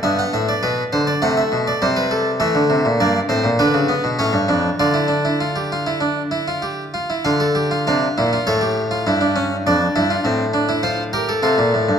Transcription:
<<
  \new Staff \with { instrumentName = "Harpsichord" } { \time 4/4 \key c \major \tempo 4 = 101 << { e''16 fis''16 e''16 d''16 b'8 c''16 d''16 fis''16 e''8 d''16 c''16 b'16 a'8 | \key d \minor e''4 d''8 c''8 b'4 cis''4 | d''2.~ d''8 r8 | f''4 f''4 cis''2 |
d''2 c''8 bes'8 a'4 | } \\ { b2 a4 g4 | a4 bes8 c'8 d'8 b8 cis'8 d'8 | f'16 e'16 d'16 e'16 f'16 g'16 f'16 e'16 d'8 e'16 f'16 g'8 f'16 e'16 | f'16 a'16 g'16 f'16 d'8 e'16 f'16 a'16 g'8 f'16 e'16 d'16 cis'8 |
d'8 e'16 f'16 c'8 d'16 e'16 f'8 g'16 a'16 f'4 | } >> }
  \new Staff \with { instrumentName = "Harpsichord" } { \clef bass \time 4/4 \key c \major g,8 a,8 b,8 d8 c8 b,8 c4 | \key d \minor e16 d16 c16 bes,16 g,8 a,16 bes,16 d16 cis8 b,16 a,16 g,16 f,8 | d2.~ d8 r8 | d4 c8 bes,8 a,4 g,4 |
f,8 g,8 a,2 c16 bes,16 a,16 g,16 | }
>>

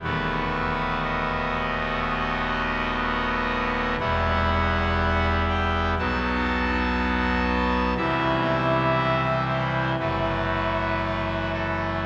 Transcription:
<<
  \new Staff \with { instrumentName = "Pipe organ" } { \time 4/4 \key b \phrygian \tempo 4 = 60 b'4 dis''4 dis''2 | fis''4. g''8 a''2 | e''4. c''8 b'4. a'8 | }
  \new Staff \with { instrumentName = "Pipe organ" } { \clef bass \time 4/4 \key b \phrygian <dis,, dis, a b fis'>1 | <e,, e, g b e'>2 <b,, b, fis b dis'>2 | <c, c e g e'>2 <fis,, fis, e a fis'>2 | }
>>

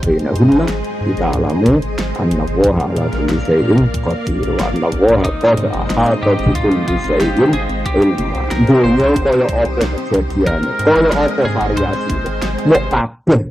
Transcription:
<<
  \new Staff \with { instrumentName = "Lead electric guitar" } { \time 4/4 \key aes \lydian \tempo 4 = 92 r1 | r1 | ees'4. g'8 f'8 f'8 g'8 aes'8 | g'4 bes'8 c''2 r8 |
bes'4. aes'8 c''4. c''8 | }
  \new Staff \with { instrumentName = "String machine" } { \time 4/4 \key aes \lydian <aes aes' c'' ees''>1 | <bes bes' d'' f''>1 | <aes ees' c'' ees''>1 | <ees' g'>1 |
<aes aes' ees''>1 | }
  \new Staff \with { instrumentName = "Synth arpeggio sound" } { \clef bass \time 4/4 \key aes \lydian r1 | r1 | c16 c'16 c16 c'16 c16 c'16 c16 c'16 c16 c'16 c16 c'16 c16 c'16 c16 c'16 | c16 c'16 c16 c'16 c16 c'16 c16 c'16 c16 c'16 c16 c'16 c16 c'16 c16 c'16 |
c16 c'16 c16 c'16 c16 c'16 c16 c'16 c16 c'16 c16 c'16 c16 c'16 c16 c'16 | }
  \new Staff \with { instrumentName = "Analog synth bass" } { \clef bass \time 4/4 \key aes \lydian aes,,16 r16 aes,16 aes,,16 aes,,16 r16 aes,16 aes,,16 aes,16 r16 aes,,16 aes,,16 aes,,16 r16 aes,,16 aes,,16 | bes,,16 r16 bes,16 bes,,16 bes,,16 r16 bes,16 bes,,16 bes,16 r16 bes,,16 bes,,16 aes,,16 r16 bes,,16 bes,,16 | aes,,16 r16 aes,16 aes,,16 aes,,16 r16 aes,16 aes,,16 aes,16 r16 aes,,16 aes,,16 aes,,16 r16 aes,,16 aes,,16 | c,16 r16 g,,16 c,16 c,16 r16 g,,16 c,16 g,,16 r16 c,16 c,16 c,16 r16 c,16 c,16 |
aes,,16 r16 aes,16 aes,,16 aes,,16 r16 aes,16 aes,,16 aes,16 r16 aes,,16 aes,,16 aes,,16 r16 aes,,16 aes,,16 | }
  \new DrumStaff \with { instrumentName = "Drums" } \drummode { \time 4/4 <hh bd>16 hh16 hh16 hh16 <hh sn>16 hh8 hh16 <hh bd>16 hh16 <hh bd>16 hh16 <hh sn>16 hh16 hh16 hh16 | <hh bd>16 hh16 hh16 <hh sn>16 <hh sn>16 hh8 <hh bd>16 <hh bd>16 hh16 <hh bd>16 hh16 <hh sn>16 hh16 <hh bd>16 hh16 | <hh bd>16 hh16 hh16 hh16 <hh sn>16 hh8 hh16 <hh bd>16 hh16 <hh bd>16 hh16 <hh sn>16 hh16 hh16 hh16 | <hh bd>16 hh16 hh16 hh16 <hh sn>16 hh8 <hh bd>16 <hh bd>16 hh16 <hh bd>16 hh16 <hh sn>16 hh16 <hh bd>16 hh16 |
<hh bd>16 hh16 hh16 hh16 <hh sn>16 hh8 hh16 <hh bd>16 hh16 <hh bd>16 hh16 <hh sn>16 hh16 hh16 hh16 | }
>>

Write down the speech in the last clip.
bainahunna lita'lamu anna waha ala kulli syai'in qadir wa anna waha qad ahata bi kulli syai'in ilma. Dunya kaya apa kejadiane, kaya apa variasine. Mok kabeh